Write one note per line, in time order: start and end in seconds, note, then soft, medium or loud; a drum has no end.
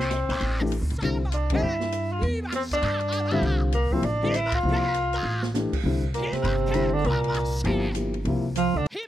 0.00 0.25 C2 medium
0.00 0.68 C4 medium
0.11 snare soft
0.11 hi-hat pedal medium
0.11 ride medium
0.29 0.40 B1 medium
0.29 kick medium
0.29 ride soft
0.41 0.78 A1 medium
0.41 ride soft
0.61 0.71 E3 medium
0.61 0.71 A3 medium
0.61 0.71 D4 medium
0.61 0.71 G4 medium
0.72 hi-hat pedal soft
0.72 ride medium
0.81 0.91 D2 medium
0.90 1.01 C#2 medium
0.90 ride soft
1.02 1.59 C2 medium
1.02 1.19 D3 medium
1.02 1.19 G3 medium
1.02 1.19 C4 medium
1.02 1.19 E4 medium
1.02 ride medium
1.32 1.50 D4 medium
1.32 hi-hat pedal medium
1.32 ride medium
1.50 1.62 D3 medium
1.50 1.62 G3 medium
1.50 1.62 C4 medium
1.50 1.62 D4 medium
1.50 kick medium
1.50 ride medium
1.54 2.14 E4 medium
1.62 2.19 G2 medium
1.80 snare medium
1.92 hi-hat pedal medium
1.92 ride medium
2.12 2.23 F4 medium
2.22 2.79 E2 medium
2.22 ride soft
2.52 2.63 C4 medium
2.52 snare soft
2.52 hi-hat pedal medium
2.52 ride medium
2.71 3.29 D4 medium
2.71 kick medium
2.71 ride soft
2.82 3.40 G2 medium
2.82 ride medium
3.01 ride soft
3.12 hi-hat pedal medium
3.12 ride medium
3.31 3.71 D3 medium
3.31 3.71 G3 medium
3.31 3.71 C4 medium
3.31 3.43 E4 medium
3.31 3.72 F4 medium
3.31 ride soft
3.42 3.88 C2 medium
3.42 ride soft
3.72 3.94 A#3 medium
3.72 hi-hat pedal medium
3.72 ride medium
3.91 4.03 C3 medium
3.91 4.03 F3 medium
3.91 4.03 A#3 medium
3.91 4.06 C4 medium
3.91 4.03 E4 medium
3.91 muted upright bass stroke soft
3.91 kick medium
4.02 4.60 A1 medium
4.02 4.37 D4 medium
4.02 ride medium
4.23 4.33 D3 medium
4.23 4.33 G3 medium
4.23 4.34 C4 medium
4.23 4.34 E4 medium
4.34 4.53 E4 loud
4.34 hi-hat pedal medium
4.34 ride medium
4.52 5.52 F4 loud
4.52 kick medium
4.52 ride medium
4.63 5.21 C2 medium
4.63 4.81 C3 medium
4.63 4.81 F3 medium
4.63 4.81 A#3 medium
4.63 4.82 E4 medium
4.94 hi-hat pedal medium
4.94 ride medium
5.13 ride soft
5.23 5.69 A1 medium
5.43 snare medium
5.54 5.71 E3 medium
5.54 5.72 A3 medium
5.54 5.72 D4 medium
5.54 5.72 G4 medium
5.54 snare medium
5.54 hi-hat pedal medium
5.72 muted upright bass stroke soft
5.72 kick medium
5.72 crash medium
5.84 6.29 C2 medium
5.84 6.02 D3 medium
5.84 6.02 G3 medium
5.84 6.02 C4 medium
5.84 6.02 E4 medium
6.03 kick medium
6.14 6.34 A#2 medium
6.14 6.34 A#3 medium
6.14 hi-hat pedal medium
6.14 ride medium
6.32 6.95 C3 medium
6.32 6.95 C4 medium
6.32 muted upright bass stroke soft
6.32 snare soft
6.32 ride soft
6.44 7.02 G1 medium
6.44 ride medium
6.74 6.92 D3 medium
6.74 6.92 G3 soft
6.74 6.92 C4 medium
6.74 6.92 E4 medium
6.74 hi-hat pedal medium
6.74 ride medium
6.93 7.07 D3 medium
6.93 7.08 D4 medium
7.04 7.62 C2 medium
7.04 7.66 A#2 medium
7.04 7.66 A#3 medium
7.04 ride medium
7.24 ride soft
7.34 hi-hat pedal medium
7.34 ride medium
7.64 8.22 G1 medium
7.64 7.83 F3 medium
7.64 7.83 A#3 medium
7.64 7.83 E4 medium
7.64 7.83 G4 medium
7.64 ride medium
7.95 8.13 F3 soft
7.95 8.13 A#3 soft
7.95 8.13 E4 soft
7.95 8.13 G4 soft
7.95 hi-hat pedal soft
7.95 ride medium
8.14 ride soft
8.25 8.71 C2 medium
8.25 8.43 C3 medium
8.25 8.44 F3 medium
8.25 8.44 A#3 medium
8.25 8.44 E4 medium
8.25 ride medium
8.56 8.77 F3 medium
8.56 8.79 F4 medium
8.56 hi-hat pedal medium
8.56 ride medium
8.74 8.85 C#2 medium
8.74 8.87 D3 medium
8.74 8.87 D4 medium